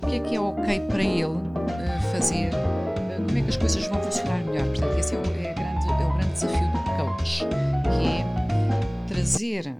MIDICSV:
0, 0, Header, 1, 5, 480
1, 0, Start_track
1, 0, Tempo, 325380
1, 46, Time_signature, 3, 2, 24, 8
1, 13833, End_track
2, 0, Start_track
2, 0, Title_t, "Grand piano"
2, 0, Program_c, 0, 0
2, 51, Note_on_c, 0, 74, 90
2, 76, Note_on_c, 0, 62, 65
2, 77, Note_on_c, 0, 67, 63
2, 80, Note_on_c, 0, 70, 60
2, 326, Note_off_c, 0, 74, 0
2, 339, Note_off_c, 0, 62, 0
2, 340, Note_off_c, 0, 67, 0
2, 341, Note_off_c, 0, 70, 0
2, 357, Note_on_c, 0, 75, 81
2, 388, Note_on_c, 0, 63, 62
2, 392, Note_on_c, 0, 67, 61
2, 815, Note_off_c, 0, 63, 0
2, 817, Note_off_c, 0, 67, 0
2, 834, Note_on_c, 0, 56, 60
2, 836, Note_on_c, 0, 51, 62
2, 840, Note_on_c, 0, 65, 68
2, 844, Note_on_c, 0, 77, 82
2, 846, Note_off_c, 0, 75, 0
2, 849, Note_on_c, 0, 62, 57
2, 994, Note_off_c, 0, 56, 0
2, 995, Note_off_c, 0, 51, 0
2, 997, Note_off_c, 0, 65, 0
2, 1002, Note_off_c, 0, 62, 0
2, 1005, Note_off_c, 0, 77, 0
2, 1041, Note_on_c, 0, 75, 85
2, 1079, Note_on_c, 0, 63, 63
2, 1303, Note_off_c, 0, 75, 0
2, 1323, Note_off_c, 0, 63, 0
2, 1347, Note_on_c, 0, 74, 80
2, 1386, Note_on_c, 0, 62, 59
2, 1498, Note_off_c, 0, 74, 0
2, 1506, Note_on_c, 0, 55, 68
2, 1515, Note_on_c, 0, 60, 62
2, 1515, Note_on_c, 0, 65, 65
2, 1519, Note_off_c, 0, 62, 0
2, 1528, Note_on_c, 0, 68, 73
2, 1531, Note_on_c, 0, 75, 79
2, 1551, Note_on_c, 0, 67, 58
2, 1555, Note_on_c, 0, 70, 56
2, 1556, Note_on_c, 0, 63, 57
2, 1765, Note_off_c, 0, 55, 0
2, 1770, Note_off_c, 0, 60, 0
2, 1770, Note_off_c, 0, 65, 0
2, 1776, Note_off_c, 0, 68, 0
2, 2269, Note_off_c, 0, 63, 0
2, 2276, Note_off_c, 0, 67, 0
2, 2282, Note_on_c, 0, 53, 67
2, 2288, Note_on_c, 0, 58, 59
2, 2291, Note_on_c, 0, 63, 54
2, 2298, Note_on_c, 0, 67, 71
2, 2299, Note_on_c, 0, 74, 76
2, 2413, Note_off_c, 0, 75, 0
2, 2425, Note_off_c, 0, 70, 0
2, 2440, Note_off_c, 0, 53, 0
2, 2443, Note_off_c, 0, 58, 0
2, 2444, Note_off_c, 0, 63, 0
2, 2448, Note_off_c, 0, 67, 0
2, 2455, Note_off_c, 0, 74, 0
2, 2499, Note_on_c, 0, 77, 81
2, 2781, Note_off_c, 0, 77, 0
2, 2786, Note_on_c, 0, 79, 77
2, 2955, Note_off_c, 0, 79, 0
2, 2992, Note_on_c, 0, 79, 87
2, 2998, Note_on_c, 0, 72, 64
2, 2999, Note_on_c, 0, 70, 67
2, 3241, Note_off_c, 0, 79, 0
2, 3243, Note_on_c, 0, 53, 69
2, 3247, Note_on_c, 0, 58, 64
2, 3253, Note_on_c, 0, 63, 64
2, 3257, Note_on_c, 0, 67, 75
2, 3281, Note_on_c, 0, 80, 80
2, 3401, Note_off_c, 0, 53, 0
2, 3403, Note_off_c, 0, 58, 0
2, 3406, Note_off_c, 0, 63, 0
2, 3408, Note_off_c, 0, 67, 0
2, 3443, Note_off_c, 0, 80, 0
2, 3451, Note_on_c, 0, 77, 83
2, 3691, Note_off_c, 0, 70, 0
2, 3691, Note_off_c, 0, 72, 0
2, 3710, Note_off_c, 0, 77, 0
2, 3730, Note_on_c, 0, 75, 98
2, 3738, Note_on_c, 0, 67, 61
2, 3738, Note_on_c, 0, 72, 61
2, 3887, Note_off_c, 0, 67, 0
2, 3890, Note_on_c, 0, 53, 70
2, 3893, Note_on_c, 0, 58, 67
2, 3906, Note_on_c, 0, 63, 61
2, 3909, Note_on_c, 0, 67, 82
2, 4082, Note_off_c, 0, 75, 0
2, 4082, Note_on_c, 0, 73, 64
2, 4159, Note_off_c, 0, 53, 0
2, 4161, Note_off_c, 0, 58, 0
2, 4167, Note_off_c, 0, 63, 0
2, 4169, Note_off_c, 0, 67, 0
2, 4200, Note_off_c, 0, 73, 0
2, 4225, Note_on_c, 0, 76, 86
2, 4233, Note_on_c, 0, 70, 62
2, 4235, Note_on_c, 0, 68, 61
2, 4342, Note_off_c, 0, 72, 0
2, 4675, Note_on_c, 0, 56, 60
2, 4679, Note_on_c, 0, 58, 57
2, 4687, Note_on_c, 0, 64, 66
2, 4689, Note_on_c, 0, 63, 55
2, 4837, Note_off_c, 0, 56, 0
2, 4839, Note_off_c, 0, 58, 0
2, 4843, Note_off_c, 0, 64, 0
2, 4845, Note_off_c, 0, 63, 0
2, 5113, Note_off_c, 0, 70, 0
2, 5114, Note_off_c, 0, 68, 0
2, 5164, Note_on_c, 0, 72, 78
2, 5197, Note_off_c, 0, 76, 0
2, 5238, Note_off_c, 0, 72, 0
2, 5314, Note_on_c, 0, 56, 60
2, 5323, Note_on_c, 0, 58, 53
2, 5324, Note_on_c, 0, 63, 53
2, 5330, Note_on_c, 0, 73, 84
2, 5331, Note_on_c, 0, 64, 64
2, 5591, Note_off_c, 0, 56, 0
2, 5596, Note_off_c, 0, 58, 0
2, 5596, Note_off_c, 0, 63, 0
2, 5600, Note_off_c, 0, 64, 0
2, 5608, Note_off_c, 0, 73, 0
2, 5637, Note_on_c, 0, 75, 86
2, 5797, Note_off_c, 0, 75, 0
2, 5819, Note_on_c, 0, 75, 94
2, 5826, Note_on_c, 0, 68, 68
2, 5834, Note_on_c, 0, 67, 68
2, 6115, Note_on_c, 0, 77, 91
2, 6123, Note_off_c, 0, 75, 0
2, 6283, Note_off_c, 0, 77, 0
2, 6287, Note_on_c, 0, 73, 83
2, 6361, Note_off_c, 0, 73, 0
2, 6543, Note_off_c, 0, 68, 0
2, 6548, Note_off_c, 0, 67, 0
2, 6593, Note_on_c, 0, 72, 87
2, 6600, Note_on_c, 0, 68, 66
2, 6607, Note_on_c, 0, 63, 63
2, 7086, Note_off_c, 0, 72, 0
2, 7114, Note_on_c, 0, 74, 100
2, 7124, Note_on_c, 0, 69, 62
2, 7131, Note_on_c, 0, 66, 59
2, 7212, Note_off_c, 0, 68, 0
2, 7216, Note_off_c, 0, 63, 0
2, 7530, Note_off_c, 0, 69, 0
2, 7541, Note_on_c, 0, 54, 64
2, 7546, Note_on_c, 0, 59, 58
2, 7552, Note_on_c, 0, 69, 69
2, 7556, Note_on_c, 0, 64, 59
2, 7710, Note_off_c, 0, 54, 0
2, 7713, Note_off_c, 0, 59, 0
2, 7716, Note_off_c, 0, 69, 0
2, 7718, Note_off_c, 0, 64, 0
2, 7993, Note_off_c, 0, 74, 0
2, 8002, Note_off_c, 0, 66, 0
2, 8032, Note_on_c, 0, 76, 83
2, 8106, Note_off_c, 0, 76, 0
2, 8222, Note_on_c, 0, 80, 92
2, 8502, Note_on_c, 0, 81, 90
2, 8523, Note_off_c, 0, 80, 0
2, 8674, Note_on_c, 0, 82, 102
2, 8694, Note_off_c, 0, 81, 0
2, 8703, Note_on_c, 0, 75, 74
2, 8703, Note_on_c, 0, 76, 70
2, 8959, Note_off_c, 0, 82, 0
2, 8997, Note_on_c, 0, 83, 90
2, 9071, Note_off_c, 0, 83, 0
2, 9420, Note_off_c, 0, 76, 0
2, 9421, Note_off_c, 0, 75, 0
2, 9461, Note_on_c, 0, 76, 90
2, 9471, Note_on_c, 0, 54, 73
2, 9477, Note_on_c, 0, 59, 65
2, 9484, Note_on_c, 0, 64, 63
2, 9488, Note_on_c, 0, 68, 81
2, 9635, Note_off_c, 0, 54, 0
2, 9637, Note_off_c, 0, 59, 0
2, 9640, Note_on_c, 0, 80, 94
2, 9641, Note_off_c, 0, 64, 0
2, 9643, Note_off_c, 0, 68, 0
2, 9653, Note_off_c, 0, 76, 0
2, 9952, Note_off_c, 0, 80, 0
2, 9952, Note_on_c, 0, 82, 91
2, 10105, Note_off_c, 0, 82, 0
2, 10127, Note_on_c, 0, 82, 107
2, 10153, Note_on_c, 0, 76, 71
2, 10165, Note_on_c, 0, 73, 73
2, 10435, Note_off_c, 0, 82, 0
2, 10438, Note_on_c, 0, 84, 102
2, 10512, Note_off_c, 0, 84, 0
2, 10865, Note_off_c, 0, 76, 0
2, 10871, Note_off_c, 0, 73, 0
2, 10916, Note_on_c, 0, 58, 67
2, 10916, Note_on_c, 0, 75, 92
2, 10925, Note_on_c, 0, 61, 59
2, 10928, Note_on_c, 0, 64, 61
2, 10933, Note_on_c, 0, 68, 71
2, 11077, Note_off_c, 0, 58, 0
2, 11081, Note_off_c, 0, 61, 0
2, 11082, Note_off_c, 0, 75, 0
2, 11083, Note_off_c, 0, 64, 0
2, 11085, Note_off_c, 0, 68, 0
2, 11108, Note_on_c, 0, 76, 100
2, 11376, Note_off_c, 0, 76, 0
2, 11402, Note_on_c, 0, 78, 88
2, 11565, Note_off_c, 0, 78, 0
2, 11575, Note_on_c, 0, 53, 68
2, 11581, Note_on_c, 0, 58, 63
2, 11581, Note_on_c, 0, 77, 104
2, 11582, Note_on_c, 0, 63, 63
2, 11585, Note_on_c, 0, 68, 74
2, 11614, Note_on_c, 0, 70, 69
2, 11614, Note_on_c, 0, 73, 76
2, 11840, Note_off_c, 0, 53, 0
2, 11843, Note_off_c, 0, 58, 0
2, 11843, Note_off_c, 0, 63, 0
2, 11845, Note_off_c, 0, 68, 0
2, 11869, Note_on_c, 0, 80, 101
2, 11881, Note_off_c, 0, 77, 0
2, 11887, Note_off_c, 0, 73, 0
2, 11896, Note_on_c, 0, 75, 71
2, 11909, Note_on_c, 0, 73, 71
2, 12315, Note_off_c, 0, 70, 0
2, 12332, Note_on_c, 0, 78, 92
2, 12362, Note_off_c, 0, 80, 0
2, 12405, Note_off_c, 0, 78, 0
2, 12498, Note_off_c, 0, 75, 0
2, 12505, Note_off_c, 0, 73, 0
2, 12526, Note_on_c, 0, 77, 94
2, 12540, Note_on_c, 0, 53, 56
2, 12550, Note_on_c, 0, 58, 52
2, 12559, Note_on_c, 0, 65, 57
2, 12561, Note_on_c, 0, 63, 49
2, 12802, Note_off_c, 0, 53, 0
2, 12806, Note_off_c, 0, 58, 0
2, 12811, Note_off_c, 0, 65, 0
2, 12812, Note_off_c, 0, 63, 0
2, 12820, Note_on_c, 0, 79, 82
2, 12833, Note_off_c, 0, 77, 0
2, 12850, Note_on_c, 0, 73, 62
2, 12853, Note_on_c, 0, 70, 62
2, 13772, Note_on_c, 0, 53, 74
2, 13778, Note_on_c, 0, 58, 67
2, 13833, Note_off_c, 0, 53, 0
2, 13833, Note_off_c, 0, 58, 0
2, 13833, Note_off_c, 0, 70, 0
2, 13833, Note_off_c, 0, 73, 0
2, 13833, Note_off_c, 0, 79, 0
2, 13833, End_track
3, 0, Start_track
3, 0, Title_t, "Upright bass"
3, 0, Program_c, 1, 32
3, 37, Note_on_c, 1, 39, 84
3, 1243, Note_off_c, 1, 39, 0
3, 1314, Note_on_c, 1, 46, 68
3, 1481, Note_off_c, 1, 46, 0
3, 1493, Note_on_c, 1, 39, 89
3, 2875, Note_off_c, 1, 39, 0
3, 2931, Note_on_c, 1, 44, 88
3, 3398, Note_off_c, 1, 44, 0
3, 3407, Note_on_c, 1, 43, 90
3, 3578, Note_on_c, 1, 39, 54
3, 3600, Note_off_c, 1, 43, 0
3, 3722, Note_off_c, 1, 39, 0
3, 3731, Note_on_c, 1, 36, 64
3, 3881, Note_off_c, 1, 36, 0
3, 3889, Note_on_c, 1, 41, 85
3, 4357, Note_off_c, 1, 41, 0
3, 4369, Note_on_c, 1, 42, 86
3, 4833, Note_off_c, 1, 42, 0
3, 4842, Note_on_c, 1, 37, 93
3, 5004, Note_off_c, 1, 37, 0
3, 5004, Note_on_c, 1, 34, 57
3, 5152, Note_off_c, 1, 34, 0
3, 5161, Note_on_c, 1, 30, 70
3, 5316, Note_off_c, 1, 30, 0
3, 5326, Note_on_c, 1, 39, 85
3, 5597, Note_off_c, 1, 39, 0
3, 5799, Note_on_c, 1, 41, 86
3, 6272, Note_off_c, 1, 41, 0
3, 6284, Note_on_c, 1, 34, 91
3, 6565, Note_off_c, 1, 34, 0
3, 6765, Note_on_c, 1, 36, 86
3, 7235, Note_off_c, 1, 36, 0
3, 7257, Note_on_c, 1, 38, 87
3, 7721, Note_off_c, 1, 38, 0
3, 7732, Note_on_c, 1, 40, 87
3, 8198, Note_off_c, 1, 40, 0
3, 8207, Note_on_c, 1, 38, 88
3, 8675, Note_off_c, 1, 38, 0
3, 8690, Note_on_c, 1, 37, 82
3, 9157, Note_off_c, 1, 37, 0
3, 9164, Note_on_c, 1, 40, 93
3, 9633, Note_off_c, 1, 40, 0
3, 9649, Note_on_c, 1, 39, 88
3, 10116, Note_off_c, 1, 39, 0
3, 10129, Note_on_c, 1, 42, 88
3, 10595, Note_off_c, 1, 42, 0
3, 10606, Note_on_c, 1, 40, 95
3, 11074, Note_off_c, 1, 40, 0
3, 11084, Note_on_c, 1, 37, 91
3, 11552, Note_off_c, 1, 37, 0
3, 11566, Note_on_c, 1, 35, 88
3, 12029, Note_off_c, 1, 35, 0
3, 12037, Note_on_c, 1, 34, 89
3, 12508, Note_off_c, 1, 34, 0
3, 12529, Note_on_c, 1, 32, 90
3, 12994, Note_off_c, 1, 32, 0
3, 13003, Note_on_c, 1, 34, 86
3, 13470, Note_off_c, 1, 34, 0
3, 13483, Note_on_c, 1, 36, 86
3, 13833, Note_off_c, 1, 36, 0
3, 13833, End_track
4, 0, Start_track
4, 0, Title_t, "Muted upright bass strokes"
4, 5605, Note_on_c, 9, 29, 41
4, 5753, Note_off_c, 9, 29, 0
4, 6580, Note_on_c, 9, 29, 40
4, 6728, Note_off_c, 9, 29, 0
4, 13833, End_track
5, 0, Start_track
5, 0, Title_t, "Drums"
5, 37, Note_on_c, 9, 46, 43
5, 41, Note_on_c, 9, 36, 34
5, 185, Note_off_c, 9, 46, 0
5, 188, Note_off_c, 9, 36, 0
5, 514, Note_on_c, 9, 42, 54
5, 662, Note_off_c, 9, 42, 0
5, 999, Note_on_c, 9, 46, 43
5, 1146, Note_off_c, 9, 46, 0
5, 1309, Note_on_c, 9, 38, 45
5, 1456, Note_off_c, 9, 38, 0
5, 1490, Note_on_c, 9, 36, 33
5, 1493, Note_on_c, 9, 46, 45
5, 1637, Note_off_c, 9, 36, 0
5, 1641, Note_off_c, 9, 46, 0
5, 1985, Note_on_c, 9, 48, 46
5, 2133, Note_off_c, 9, 48, 0
5, 2137, Note_on_c, 9, 48, 51
5, 2285, Note_off_c, 9, 48, 0
5, 2299, Note_on_c, 9, 48, 75
5, 2447, Note_off_c, 9, 48, 0
5, 2460, Note_on_c, 9, 38, 57
5, 2607, Note_off_c, 9, 38, 0
5, 2751, Note_on_c, 9, 49, 71
5, 2752, Note_on_c, 9, 36, 73
5, 2899, Note_off_c, 9, 36, 0
5, 2899, Note_off_c, 9, 49, 0
5, 2934, Note_on_c, 9, 36, 21
5, 3081, Note_off_c, 9, 36, 0
5, 3233, Note_on_c, 9, 38, 53
5, 3381, Note_off_c, 9, 38, 0
5, 3413, Note_on_c, 9, 36, 24
5, 3413, Note_on_c, 9, 44, 56
5, 3413, Note_on_c, 9, 51, 63
5, 3561, Note_off_c, 9, 36, 0
5, 3561, Note_off_c, 9, 44, 0
5, 3561, Note_off_c, 9, 51, 0
5, 3711, Note_on_c, 9, 51, 63
5, 3714, Note_on_c, 9, 38, 33
5, 3859, Note_off_c, 9, 51, 0
5, 3862, Note_off_c, 9, 38, 0
5, 3888, Note_on_c, 9, 36, 26
5, 4036, Note_off_c, 9, 36, 0
5, 4369, Note_on_c, 9, 36, 23
5, 4370, Note_on_c, 9, 51, 59
5, 4516, Note_off_c, 9, 36, 0
5, 4517, Note_off_c, 9, 51, 0
5, 4843, Note_on_c, 9, 44, 60
5, 4843, Note_on_c, 9, 51, 74
5, 4847, Note_on_c, 9, 36, 23
5, 4991, Note_off_c, 9, 44, 0
5, 4991, Note_off_c, 9, 51, 0
5, 4995, Note_off_c, 9, 36, 0
5, 5147, Note_on_c, 9, 38, 32
5, 5294, Note_off_c, 9, 38, 0
5, 5315, Note_on_c, 9, 44, 58
5, 5315, Note_on_c, 9, 51, 69
5, 5322, Note_on_c, 9, 36, 26
5, 5462, Note_off_c, 9, 44, 0
5, 5462, Note_off_c, 9, 51, 0
5, 5469, Note_off_c, 9, 36, 0
5, 5619, Note_on_c, 9, 51, 48
5, 5767, Note_off_c, 9, 51, 0
5, 5802, Note_on_c, 9, 51, 61
5, 5803, Note_on_c, 9, 36, 19
5, 5949, Note_off_c, 9, 51, 0
5, 5951, Note_off_c, 9, 36, 0
5, 5966, Note_on_c, 9, 38, 31
5, 6113, Note_off_c, 9, 38, 0
5, 6125, Note_on_c, 9, 38, 47
5, 6273, Note_off_c, 9, 38, 0
5, 6276, Note_on_c, 9, 44, 54
5, 6276, Note_on_c, 9, 51, 70
5, 6281, Note_on_c, 9, 36, 24
5, 6423, Note_off_c, 9, 44, 0
5, 6423, Note_off_c, 9, 51, 0
5, 6429, Note_off_c, 9, 36, 0
5, 6765, Note_on_c, 9, 36, 21
5, 6770, Note_on_c, 9, 51, 64
5, 6912, Note_off_c, 9, 36, 0
5, 6918, Note_off_c, 9, 51, 0
5, 7062, Note_on_c, 9, 36, 84
5, 7064, Note_on_c, 9, 49, 77
5, 7209, Note_off_c, 9, 36, 0
5, 7211, Note_off_c, 9, 49, 0
5, 7726, Note_on_c, 9, 36, 27
5, 7729, Note_on_c, 9, 44, 64
5, 7729, Note_on_c, 9, 51, 71
5, 7874, Note_off_c, 9, 36, 0
5, 7877, Note_off_c, 9, 44, 0
5, 7877, Note_off_c, 9, 51, 0
5, 8027, Note_on_c, 9, 51, 44
5, 8175, Note_off_c, 9, 51, 0
5, 8207, Note_on_c, 9, 36, 19
5, 8207, Note_on_c, 9, 51, 65
5, 8354, Note_off_c, 9, 36, 0
5, 8355, Note_off_c, 9, 51, 0
5, 8503, Note_on_c, 9, 36, 57
5, 8650, Note_off_c, 9, 36, 0
5, 8682, Note_on_c, 9, 51, 59
5, 8685, Note_on_c, 9, 36, 20
5, 8829, Note_off_c, 9, 51, 0
5, 8833, Note_off_c, 9, 36, 0
5, 9168, Note_on_c, 9, 36, 18
5, 9174, Note_on_c, 9, 44, 55
5, 9174, Note_on_c, 9, 51, 74
5, 9315, Note_off_c, 9, 36, 0
5, 9321, Note_off_c, 9, 44, 0
5, 9321, Note_off_c, 9, 51, 0
5, 9467, Note_on_c, 9, 51, 46
5, 9614, Note_off_c, 9, 51, 0
5, 9647, Note_on_c, 9, 36, 27
5, 9650, Note_on_c, 9, 51, 67
5, 9795, Note_off_c, 9, 36, 0
5, 9797, Note_off_c, 9, 51, 0
5, 9944, Note_on_c, 9, 38, 51
5, 10092, Note_off_c, 9, 38, 0
5, 10120, Note_on_c, 9, 51, 65
5, 10126, Note_on_c, 9, 36, 21
5, 10267, Note_off_c, 9, 51, 0
5, 10273, Note_off_c, 9, 36, 0
5, 10598, Note_on_c, 9, 44, 64
5, 10598, Note_on_c, 9, 51, 70
5, 10605, Note_on_c, 9, 36, 19
5, 10746, Note_off_c, 9, 44, 0
5, 10746, Note_off_c, 9, 51, 0
5, 10752, Note_off_c, 9, 36, 0
5, 11080, Note_on_c, 9, 51, 68
5, 11085, Note_on_c, 9, 36, 26
5, 11228, Note_off_c, 9, 51, 0
5, 11232, Note_off_c, 9, 36, 0
5, 11568, Note_on_c, 9, 36, 19
5, 11569, Note_on_c, 9, 51, 57
5, 11716, Note_off_c, 9, 36, 0
5, 11716, Note_off_c, 9, 51, 0
5, 11868, Note_on_c, 9, 51, 73
5, 11871, Note_on_c, 9, 38, 89
5, 12016, Note_off_c, 9, 51, 0
5, 12019, Note_off_c, 9, 38, 0
5, 12055, Note_on_c, 9, 44, 55
5, 12202, Note_off_c, 9, 44, 0
5, 12347, Note_on_c, 9, 36, 57
5, 12352, Note_on_c, 9, 51, 45
5, 12495, Note_off_c, 9, 36, 0
5, 12500, Note_off_c, 9, 51, 0
5, 12528, Note_on_c, 9, 36, 23
5, 12533, Note_on_c, 9, 51, 65
5, 12676, Note_off_c, 9, 36, 0
5, 12680, Note_off_c, 9, 51, 0
5, 12829, Note_on_c, 9, 38, 52
5, 12977, Note_off_c, 9, 38, 0
5, 13006, Note_on_c, 9, 36, 20
5, 13007, Note_on_c, 9, 51, 60
5, 13153, Note_off_c, 9, 36, 0
5, 13155, Note_off_c, 9, 51, 0
5, 13478, Note_on_c, 9, 44, 64
5, 13478, Note_on_c, 9, 51, 73
5, 13482, Note_on_c, 9, 36, 20
5, 13625, Note_off_c, 9, 44, 0
5, 13625, Note_off_c, 9, 51, 0
5, 13629, Note_off_c, 9, 36, 0
5, 13781, Note_on_c, 9, 51, 46
5, 13833, Note_off_c, 9, 51, 0
5, 13833, End_track
0, 0, End_of_file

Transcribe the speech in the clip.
que é que é ok para ele uh, fazer, como é que as coisas vão funcionar melhor. Portanto, esse é o, é, grande, é o grande desafio do coach, que é trazer